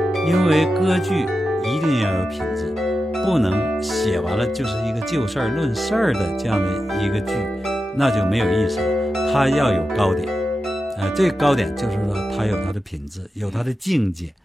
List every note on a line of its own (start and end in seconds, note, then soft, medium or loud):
0.00 1.91 G2 medium
0.00 1.79 F#4 loud
0.00 0.20 G4 medium
0.14 0.39 C#5 medium
0.14 0.29 D6 loud
0.33 0.58 D4 loud
0.52 0.76 C#5 medium
0.52 0.66 A5 loud
0.71 0.95 F#4 medium
0.89 1.14 G4 medium
0.89 1.03 G5 medium
1.08 1.33 G4 medium
1.27 1.52 A4 medium
1.27 1.41 F#5 medium
1.46 1.70 G4 medium
1.64 1.89 C#5 medium
1.64 1.78 D6 medium
1.83 2.01 D4 medium
2.02 4.91 D2 medium
2.02 2.26 D4 medium
2.02 4.79 F#4 medium
2.02 2.27 E5 medium
2.39 2.64 E4 medium
2.39 2.64 A4 medium
2.39 2.53 F#5 medium
2.76 3.01 F#4 medium
2.76 3.01 C5 medium
2.76 2.91 E5 medium
3.14 3.39 F#4 medium
3.14 3.39 E5 medium
3.14 3.29 E6 medium
3.52 3.76 D4 medium
3.52 3.76 E5 medium
3.89 4.14 E4 medium
3.89 4.14 A4 medium
3.89 4.04 F#5 medium
4.27 4.51 F#4 medium
4.27 4.51 C5 medium
4.27 4.41 E5 medium
4.64 4.89 F#4 medium
4.64 4.89 E5 medium
4.64 4.78 E6 medium
5.02 7.90 C2 medium
5.02 5.26 D4 medium
5.02 7.79 E4 medium
5.02 5.26 D5 medium
5.39 5.64 E4 medium
5.39 5.64 G4 medium
5.39 5.53 G5 medium
5.77 6.01 G4 medium
5.77 6.01 B4 medium
5.77 5.91 E5 medium
6.14 6.39 G4 medium
6.14 6.39 D5 medium
6.14 6.28 E6 medium
6.52 6.76 D4 medium
6.52 6.77 D5 loud
6.89 7.14 E4 medium
6.89 7.14 G4 medium
6.89 7.04 G5 medium
7.27 7.51 G4 medium
7.27 7.52 B4 medium
7.27 7.41 E5 medium
7.64 7.89 G4 medium
7.64 7.89 D5 medium
7.64 7.79 E6 loud
8.02 10.91 D2 medium
8.02 8.26 D4 medium
8.02 10.79 F#4 medium
8.02 8.26 E5 loud
8.39 8.64 E4 medium
8.39 8.64 A4 medium
8.39 8.54 F#5 medium
8.77 9.01 F#4 medium
8.77 9.01 C5 medium
8.77 8.91 E5 medium
9.15 9.39 F#4 medium
9.15 9.39 E5 medium
9.15 9.29 E6 loud
9.52 9.76 D4 medium
9.52 9.76 E5 medium
9.90 10.14 E4 medium
9.90 10.14 A4 medium
9.90 10.04 F#5 medium
10.27 10.51 F#4 medium
10.27 10.51 C5 medium
10.27 10.41 E5 medium
10.64 10.89 F#4 medium
10.64 10.89 E5 medium
10.64 10.79 E6 medium
11.02 12.74 C2 medium
11.02 11.26 D4 medium
11.02 12.74 E4 medium
11.02 11.26 D5 medium
11.40 11.64 E4 medium
11.40 11.64 G4 medium
11.40 11.54 G5 medium
11.77 12.01 G4 medium
11.77 12.01 B4 medium
12.15 12.39 G4 medium
12.15 12.39 D5 medium
12.15 12.29 E6 medium
12.53 12.74 D4 medium
12.53 12.74 D5 medium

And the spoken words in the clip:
因为歌剧一定要有品质，不能写完了就是一个就事儿论事儿的这样的一个剧，那就没有意思了。它要有高点，啊、这个高点就是说它有它的品质，有它的境界。